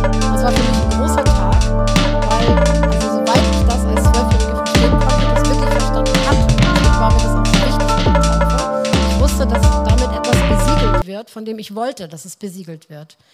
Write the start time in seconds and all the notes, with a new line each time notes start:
Already playing: D1 A3 C4 D4 D5 G5
0.04 low woodblock
0.13 open hi-hat
0.21 C4, closed hi-hat
0.48 open hi-hat
0.50 open hi-hat
0.53 D1, snare, closed hi-hat, open hi-hat
0.56 A3, open hi-hat
0.59 open hi-hat
0.62 open hi-hat
0.65 open hi-hat
0.73 D2, open hi-hat
0.83 kick
0.91 A4, closed hi-hat
1.09 D4
1.18 low woodblock
1.26 D1 D4 D5, kick, closed hi-hat
1.35 closed hi-hat
1.52 kick, open hi-hat
1.61 closed hi-hat
1.79 D5
1.87 open hi-hat
1.96 snare, closed hi-hat
2.05 low woodblock
2.13 D4
2.22 open hi-hat, low woodblock
2.31 D5, open hi-hat
2.40 snare
2.48 A1 D4
2.57 low woodblock
2.61 low woodblock
2.66 closed hi-hat, low woodblock
2.70 low woodblock
2.75 closed hi-hat
2.83 low woodblock
2.92 open hi-hat
3.00 C4, closed hi-hat
3.27 open hi-hat
3.35 C2 A3, snare, closed hi-hat
3.44 open hi-hat
3.53 open hi-hat
3.62 kick
3.70 closed hi-hat
3.97 low woodblock
4.05 D4 E5, kick
4.14 closed hi-hat
4.31 kick, open hi-hat
4.40 closed hi-hat
4.57 D5
4.66 open hi-hat
4.75 A1, snare, closed hi-hat
4.84 low woodblock
4.92 D1 D4
5.01 open hi-hat, low woodblock
5.09 D5, open hi-hat
5.18 snare
5.27 D4
5.36 low woodblock
5.45 closed hi-hat
5.53 closed hi-hat
5.62 low woodblock
5.66 low woodblock
5.71 open hi-hat, low woodblock
5.75 low woodblock
5.79 C4, closed hi-hat
6.06 open hi-hat
6.14 A3, snare, closed hi-hat
6.23 open hi-hat
6.32 F1, open hi-hat
6.41 kick
6.49 closed hi-hat, high tom
6.58 snare
6.62 F4, snare
6.67 A1
6.76 snare, closed hi-hat, low woodblock
6.84 D1 D4 D5, kick, closed hi-hat
6.93 closed hi-hat
7.10 kick, open hi-hat
7.19 closed hi-hat
7.36 D5
7.45 open hi-hat
7.54 snare, closed hi-hat
7.62 low woodblock
7.71 D4
7.80 open hi-hat, low woodblock
7.88 A4, open hi-hat
7.97 snare
8.06 A1 D4
8.15 low woodblock
8.23 closed hi-hat
8.32 closed hi-hat
8.41 low woodblock
8.50 open hi-hat
8.58 C4, closed hi-hat
8.85 open hi-hat
8.93 C2 A3, snare, closed hi-hat
9.02 open hi-hat
9.11 open hi-hat
9.20 kick
9.28 closed hi-hat
9.55 low woodblock
9.63 D4 F4, kick, closed hi-hat
9.72 closed hi-hat
9.89 kick, open hi-hat
9.98 closed hi-hat
10.16 D5
10.24 open hi-hat
10.33 A1, snare, closed hi-hat
10.42 low woodblock
10.50 D1 D4
10.59 open hi-hat, low woodblock
10.62 open hi-hat
10.65 A4, open hi-hat
10.68 open hi-hat
10.77 snare
10.85 D4
10.94 low woodblock